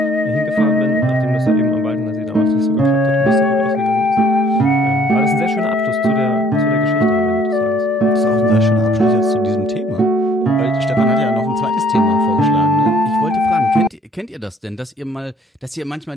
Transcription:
0, 0, Header, 1, 3, 480
1, 0, Start_track
1, 0, Tempo, 884956
1, 1515, Time_signature, 4, 2, 24, 8
1, 1515, Tempo, 943396
1, 1995, Tempo, 892857
1, 2475, Tempo, 955414
1, 3435, Tempo, 986842
1, 5835, Tempo, 909091
1, 7101, End_track
2, 0, Start_track
2, 0, Title_t, "Flute"
2, 0, Program_c, 0, 73
2, 0, Note_on_c, 0, 75, 51
2, 1250, Note_off_c, 0, 75, 0
2, 1506, Note_on_c, 0, 73, 61
2, 2000, Note_on_c, 0, 79, 64
2, 2008, Note_off_c, 0, 73, 0
2, 2474, Note_off_c, 0, 79, 0
2, 2477, Note_on_c, 0, 78, 66
2, 2947, Note_on_c, 0, 76, 62
2, 2955, Note_off_c, 0, 78, 0
2, 3424, Note_off_c, 0, 76, 0
2, 3427, Note_on_c, 0, 76, 62
2, 3913, Note_on_c, 0, 74, 43
2, 3920, Note_off_c, 0, 76, 0
2, 5112, Note_off_c, 0, 74, 0
2, 5347, Note_on_c, 0, 76, 52
2, 5816, Note_off_c, 0, 76, 0
2, 5830, Note_on_c, 0, 82, 58
2, 6322, Note_on_c, 0, 81, 50
2, 6330, Note_off_c, 0, 82, 0
2, 6800, Note_on_c, 0, 79, 59
2, 6808, Note_off_c, 0, 81, 0
2, 7101, Note_off_c, 0, 79, 0
2, 7101, End_track
3, 0, Start_track
3, 0, Title_t, "Nylon-string guitar"
3, 0, Program_c, 1, 24
3, 0, Note_on_c, 1, 57, 33
3, 0, Note_on_c, 1, 63, 36
3, 288, Note_off_c, 1, 57, 0
3, 291, Note_off_c, 1, 63, 0
3, 310, Note_on_c, 1, 57, 34
3, 313, Note_on_c, 1, 63, 36
3, 531, Note_off_c, 1, 57, 0
3, 532, Note_off_c, 1, 63, 0
3, 554, Note_on_c, 1, 48, 40
3, 788, Note_off_c, 1, 48, 0
3, 792, Note_on_c, 1, 57, 32
3, 794, Note_on_c, 1, 63, 38
3, 1249, Note_off_c, 1, 57, 0
3, 1249, Note_off_c, 1, 63, 0
3, 1273, Note_on_c, 1, 57, 35
3, 1276, Note_on_c, 1, 63, 38
3, 1494, Note_off_c, 1, 57, 0
3, 1494, Note_off_c, 1, 63, 0
3, 1512, Note_on_c, 1, 49, 48
3, 1747, Note_off_c, 1, 49, 0
3, 1751, Note_on_c, 1, 57, 40
3, 1753, Note_on_c, 1, 67, 44
3, 2212, Note_off_c, 1, 57, 0
3, 2213, Note_off_c, 1, 67, 0
3, 2228, Note_on_c, 1, 57, 36
3, 2235, Note_on_c, 1, 67, 38
3, 2450, Note_off_c, 1, 57, 0
3, 2454, Note_off_c, 1, 67, 0
3, 2458, Note_on_c, 1, 49, 43
3, 2693, Note_off_c, 1, 49, 0
3, 2708, Note_on_c, 1, 57, 36
3, 2711, Note_on_c, 1, 67, 40
3, 3171, Note_off_c, 1, 57, 0
3, 3172, Note_off_c, 1, 67, 0
3, 3184, Note_on_c, 1, 57, 34
3, 3185, Note_on_c, 1, 67, 34
3, 3412, Note_off_c, 1, 57, 0
3, 3413, Note_off_c, 1, 67, 0
3, 3423, Note_on_c, 1, 50, 41
3, 3660, Note_on_c, 1, 57, 34
3, 3661, Note_off_c, 1, 50, 0
3, 3664, Note_on_c, 1, 66, 37
3, 4131, Note_off_c, 1, 57, 0
3, 4133, Note_off_c, 1, 66, 0
3, 4148, Note_on_c, 1, 57, 31
3, 4151, Note_on_c, 1, 66, 33
3, 4376, Note_off_c, 1, 57, 0
3, 4376, Note_off_c, 1, 66, 0
3, 4385, Note_on_c, 1, 45, 37
3, 4625, Note_off_c, 1, 45, 0
3, 4629, Note_on_c, 1, 57, 31
3, 4632, Note_on_c, 1, 66, 34
3, 5089, Note_off_c, 1, 57, 0
3, 5090, Note_off_c, 1, 66, 0
3, 5108, Note_on_c, 1, 57, 29
3, 5113, Note_on_c, 1, 66, 35
3, 5328, Note_off_c, 1, 57, 0
3, 5331, Note_off_c, 1, 66, 0
3, 5340, Note_on_c, 1, 49, 44
3, 5581, Note_off_c, 1, 49, 0
3, 5588, Note_on_c, 1, 57, 36
3, 5589, Note_on_c, 1, 67, 36
3, 6060, Note_off_c, 1, 67, 0
3, 6061, Note_off_c, 1, 57, 0
3, 6083, Note_on_c, 1, 57, 35
3, 6085, Note_on_c, 1, 67, 38
3, 6304, Note_off_c, 1, 57, 0
3, 6304, Note_off_c, 1, 67, 0
3, 6315, Note_on_c, 1, 50, 47
3, 6553, Note_off_c, 1, 50, 0
3, 6562, Note_on_c, 1, 57, 33
3, 6565, Note_on_c, 1, 65, 37
3, 7015, Note_off_c, 1, 57, 0
3, 7017, Note_off_c, 1, 65, 0
3, 7037, Note_on_c, 1, 57, 34
3, 7038, Note_on_c, 1, 65, 38
3, 7101, Note_off_c, 1, 57, 0
3, 7101, Note_off_c, 1, 65, 0
3, 7101, End_track
0, 0, End_of_file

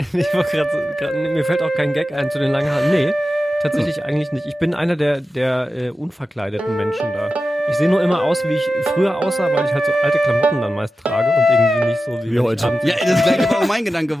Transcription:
0, 0, Header, 1, 3, 480
1, 0, Start_track
1, 0, Tempo, 927357
1, 537, Time_signature, 2, 2, 24, 8
1, 1486, Tempo, 949367
1, 2926, Tempo, 868307
1, 3406, Tempo, 773196
1, 4366, Tempo, 732601
1, 6286, Tempo, 773196
1, 7894, End_track
2, 0, Start_track
2, 0, Title_t, "Shakuhachi"
2, 0, Program_c, 0, 77
2, 95, Note_on_c, 0, 74, 65
2, 481, Note_on_c, 0, 73, 68
2, 488, Note_off_c, 0, 74, 0
2, 574, Note_off_c, 0, 73, 0
2, 574, Note_on_c, 0, 72, 68
2, 1094, Note_off_c, 0, 72, 0
2, 1097, Note_on_c, 0, 74, 67
2, 2485, Note_off_c, 0, 74, 0
2, 3375, Note_on_c, 0, 72, 35
2, 3402, Note_on_c, 0, 69, 63
2, 3411, Note_off_c, 0, 72, 0
2, 3649, Note_on_c, 0, 74, 57
2, 3658, Note_off_c, 0, 69, 0
2, 3891, Note_off_c, 0, 74, 0
2, 3896, Note_on_c, 0, 74, 65
2, 4345, Note_off_c, 0, 74, 0
2, 4384, Note_on_c, 0, 72, 76
2, 5070, Note_off_c, 0, 72, 0
2, 5096, Note_on_c, 0, 72, 72
2, 5340, Note_on_c, 0, 74, 91
2, 5350, Note_off_c, 0, 72, 0
2, 6121, Note_off_c, 0, 74, 0
2, 6291, Note_on_c, 0, 76, 94
2, 6651, Note_off_c, 0, 76, 0
2, 6651, Note_on_c, 0, 75, 94
2, 6738, Note_off_c, 0, 75, 0
2, 6738, Note_on_c, 0, 74, 94
2, 6990, Note_off_c, 0, 74, 0
2, 7247, Note_on_c, 0, 74, 67
2, 7488, Note_on_c, 0, 76, 68
2, 7497, Note_off_c, 0, 74, 0
2, 7723, Note_off_c, 0, 76, 0
2, 7727, Note_on_c, 0, 76, 77
2, 7894, Note_off_c, 0, 76, 0
2, 7894, End_track
3, 0, Start_track
3, 0, Title_t, "Shamisen"
3, 0, Program_c, 1, 106
3, 3409, Note_on_c, 1, 57, 48
3, 3635, Note_off_c, 1, 57, 0
3, 3662, Note_on_c, 1, 62, 50
3, 3841, Note_off_c, 1, 62, 0
3, 3854, Note_on_c, 1, 64, 36
3, 3880, Note_off_c, 1, 64, 0
3, 3882, Note_on_c, 1, 62, 55
3, 4338, Note_off_c, 1, 62, 0
3, 4356, Note_on_c, 1, 60, 54
3, 4820, Note_off_c, 1, 60, 0
3, 4843, Note_on_c, 1, 62, 59
3, 5067, Note_off_c, 1, 62, 0
3, 5077, Note_on_c, 1, 60, 60
3, 5304, Note_off_c, 1, 60, 0
3, 5308, Note_on_c, 1, 62, 70
3, 5837, Note_off_c, 1, 62, 0
3, 5872, Note_on_c, 1, 62, 64
3, 6097, Note_off_c, 1, 62, 0
3, 6280, Note_on_c, 1, 64, 63
3, 6742, Note_off_c, 1, 64, 0
3, 6755, Note_on_c, 1, 64, 53
3, 6989, Note_off_c, 1, 64, 0
3, 7258, Note_on_c, 1, 62, 61
3, 7482, Note_off_c, 1, 62, 0
3, 7495, Note_on_c, 1, 64, 58
3, 7717, Note_off_c, 1, 64, 0
3, 7736, Note_on_c, 1, 64, 56
3, 7894, Note_off_c, 1, 64, 0
3, 7894, End_track
0, 0, End_of_file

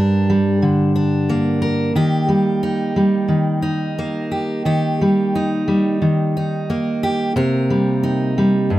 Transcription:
0, 0, Header, 1, 2, 480
1, 0, Start_track
1, 0, Tempo, 671892
1, 1390, Time_signature, 4, 2, 24, 8
1, 6275, End_track
2, 0, Start_track
2, 0, Title_t, "Steel-string acoustic guitar"
2, 0, Program_c, 0, 25
2, 0, Note_on_c, 0, 43, 76
2, 0, Note_on_c, 0, 55, 59
2, 0, Note_on_c, 0, 62, 60
2, 0, Note_on_c, 0, 70, 64
2, 209, Note_off_c, 0, 55, 0
2, 212, Note_on_c, 0, 55, 60
2, 445, Note_on_c, 0, 50, 62
2, 674, Note_off_c, 0, 62, 0
2, 683, Note_on_c, 0, 62, 54
2, 925, Note_on_c, 0, 58, 58
2, 1153, Note_off_c, 0, 70, 0
2, 1156, Note_on_c, 0, 70, 61
2, 1360, Note_off_c, 0, 43, 0
2, 1366, Note_off_c, 0, 50, 0
2, 1395, Note_off_c, 0, 62, 0
2, 1396, Note_on_c, 0, 51, 68
2, 1399, Note_off_c, 0, 70, 0
2, 1402, Note_on_c, 0, 67, 71
2, 1630, Note_off_c, 0, 55, 0
2, 1633, Note_on_c, 0, 55, 51
2, 1878, Note_on_c, 0, 63, 55
2, 2113, Note_off_c, 0, 55, 0
2, 2116, Note_on_c, 0, 55, 53
2, 2343, Note_off_c, 0, 51, 0
2, 2346, Note_on_c, 0, 51, 52
2, 2586, Note_off_c, 0, 63, 0
2, 2589, Note_on_c, 0, 63, 57
2, 2844, Note_off_c, 0, 58, 0
2, 2847, Note_on_c, 0, 58, 57
2, 3080, Note_off_c, 0, 67, 0
2, 3083, Note_on_c, 0, 67, 54
2, 3292, Note_off_c, 0, 51, 0
2, 3324, Note_on_c, 0, 51, 70
2, 3327, Note_off_c, 0, 67, 0
2, 3329, Note_on_c, 0, 67, 58
2, 3579, Note_off_c, 0, 55, 0
2, 3582, Note_on_c, 0, 55, 56
2, 3822, Note_off_c, 0, 63, 0
2, 3825, Note_on_c, 0, 63, 56
2, 4053, Note_off_c, 0, 55, 0
2, 4056, Note_on_c, 0, 55, 58
2, 4290, Note_off_c, 0, 51, 0
2, 4298, Note_on_c, 0, 51, 55
2, 4537, Note_off_c, 0, 63, 0
2, 4549, Note_on_c, 0, 63, 59
2, 4782, Note_off_c, 0, 58, 0
2, 4785, Note_on_c, 0, 58, 53
2, 5008, Note_off_c, 0, 67, 0
2, 5024, Note_on_c, 0, 67, 62
2, 5221, Note_off_c, 0, 55, 0
2, 5222, Note_off_c, 0, 51, 0
2, 5228, Note_off_c, 0, 63, 0
2, 5255, Note_off_c, 0, 67, 0
2, 5257, Note_on_c, 0, 48, 68
2, 5262, Note_on_c, 0, 70, 64
2, 5503, Note_on_c, 0, 55, 58
2, 5740, Note_on_c, 0, 63, 53
2, 5975, Note_off_c, 0, 55, 0
2, 5985, Note_on_c, 0, 55, 63
2, 6211, Note_off_c, 0, 48, 0
2, 6217, Note_on_c, 0, 43, 64
2, 6275, Note_off_c, 0, 43, 0
2, 6275, Note_off_c, 0, 55, 0
2, 6275, Note_off_c, 0, 58, 0
2, 6275, Note_off_c, 0, 63, 0
2, 6275, Note_off_c, 0, 70, 0
2, 6275, End_track
0, 0, End_of_file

